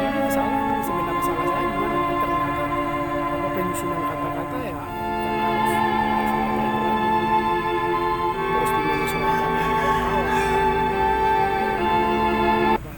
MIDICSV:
0, 0, Header, 1, 5, 480
1, 0, Start_track
1, 0, Key_signature, -1, "minor"
1, 0, Tempo, 986842
1, 439, Time_signature, 4, 2, 24, 8
1, 2367, Tempo, 872093
1, 4767, Tempo, 852273
1, 6758, End_track
2, 0, Start_track
2, 0, Title_t, "Violin"
2, 0, Program_c, 0, 40
2, 0, Note_on_c, 0, 76, 80
2, 194, Note_on_c, 0, 73, 56
2, 201, Note_off_c, 0, 76, 0
2, 433, Note_off_c, 0, 73, 0
2, 436, Note_on_c, 0, 73, 70
2, 927, Note_on_c, 0, 74, 51
2, 934, Note_off_c, 0, 73, 0
2, 1935, Note_on_c, 0, 76, 39
2, 1942, Note_off_c, 0, 74, 0
2, 1999, Note_on_c, 0, 74, 37
2, 2006, Note_off_c, 0, 76, 0
2, 2043, Note_on_c, 0, 72, 37
2, 2050, Note_off_c, 0, 74, 0
2, 2091, Note_on_c, 0, 74, 33
2, 2099, Note_off_c, 0, 72, 0
2, 2139, Note_off_c, 0, 74, 0
2, 2367, Note_on_c, 0, 77, 88
2, 2852, Note_on_c, 0, 79, 80
2, 2860, Note_off_c, 0, 77, 0
2, 3322, Note_on_c, 0, 81, 90
2, 3330, Note_off_c, 0, 79, 0
2, 4043, Note_on_c, 0, 84, 71
2, 4052, Note_off_c, 0, 81, 0
2, 4289, Note_on_c, 0, 85, 84
2, 4298, Note_off_c, 0, 84, 0
2, 4525, Note_off_c, 0, 85, 0
2, 4528, Note_on_c, 0, 86, 90
2, 4761, Note_on_c, 0, 85, 92
2, 4770, Note_off_c, 0, 86, 0
2, 5239, Note_on_c, 0, 81, 88
2, 5247, Note_off_c, 0, 85, 0
2, 5719, Note_on_c, 0, 79, 93
2, 5727, Note_off_c, 0, 81, 0
2, 6199, Note_off_c, 0, 79, 0
2, 6202, Note_on_c, 0, 77, 90
2, 6684, Note_on_c, 0, 79, 95
2, 6692, Note_off_c, 0, 77, 0
2, 6758, Note_off_c, 0, 79, 0
2, 6758, End_track
3, 0, Start_track
3, 0, Title_t, "Violin"
3, 0, Program_c, 1, 40
3, 0, Note_on_c, 1, 73, 53
3, 197, Note_on_c, 1, 69, 46
3, 204, Note_off_c, 1, 73, 0
3, 431, Note_off_c, 1, 69, 0
3, 434, Note_on_c, 1, 65, 49
3, 2115, Note_off_c, 1, 65, 0
3, 2370, Note_on_c, 1, 69, 60
3, 3305, Note_off_c, 1, 69, 0
3, 3335, Note_on_c, 1, 69, 55
3, 4274, Note_off_c, 1, 69, 0
3, 4292, Note_on_c, 1, 69, 67
3, 4759, Note_off_c, 1, 69, 0
3, 4773, Note_on_c, 1, 69, 55
3, 5233, Note_off_c, 1, 69, 0
3, 5237, Note_on_c, 1, 69, 56
3, 5708, Note_off_c, 1, 69, 0
3, 5717, Note_on_c, 1, 69, 66
3, 6195, Note_off_c, 1, 69, 0
3, 6208, Note_on_c, 1, 69, 79
3, 6758, Note_off_c, 1, 69, 0
3, 6758, End_track
4, 0, Start_track
4, 0, Title_t, "Viola"
4, 0, Program_c, 2, 41
4, 0, Note_on_c, 2, 61, 49
4, 434, Note_off_c, 2, 61, 0
4, 436, Note_on_c, 2, 65, 44
4, 919, Note_off_c, 2, 65, 0
4, 926, Note_on_c, 2, 65, 47
4, 2245, Note_off_c, 2, 65, 0
4, 2363, Note_on_c, 2, 65, 61
4, 3301, Note_off_c, 2, 65, 0
4, 3319, Note_on_c, 2, 65, 64
4, 4266, Note_off_c, 2, 65, 0
4, 4289, Note_on_c, 2, 67, 60
4, 4758, Note_off_c, 2, 67, 0
4, 4763, Note_on_c, 2, 67, 62
4, 5228, Note_off_c, 2, 67, 0
4, 5237, Note_on_c, 2, 67, 64
4, 5707, Note_off_c, 2, 67, 0
4, 5716, Note_on_c, 2, 67, 67
4, 6206, Note_on_c, 2, 65, 72
4, 6215, Note_off_c, 2, 67, 0
4, 6758, Note_off_c, 2, 65, 0
4, 6758, End_track
5, 0, Start_track
5, 0, Title_t, "Cello"
5, 0, Program_c, 3, 42
5, 0, Note_on_c, 3, 45, 44
5, 440, Note_off_c, 3, 45, 0
5, 442, Note_on_c, 3, 50, 45
5, 2248, Note_off_c, 3, 50, 0
5, 2370, Note_on_c, 3, 38, 56
5, 3810, Note_on_c, 3, 41, 53
5, 3818, Note_off_c, 3, 38, 0
5, 4287, Note_off_c, 3, 41, 0
5, 4291, Note_on_c, 3, 40, 63
5, 5723, Note_on_c, 3, 37, 59
5, 5731, Note_off_c, 3, 40, 0
5, 6208, Note_off_c, 3, 37, 0
5, 6214, Note_on_c, 3, 38, 71
5, 6758, Note_off_c, 3, 38, 0
5, 6758, End_track
0, 0, End_of_file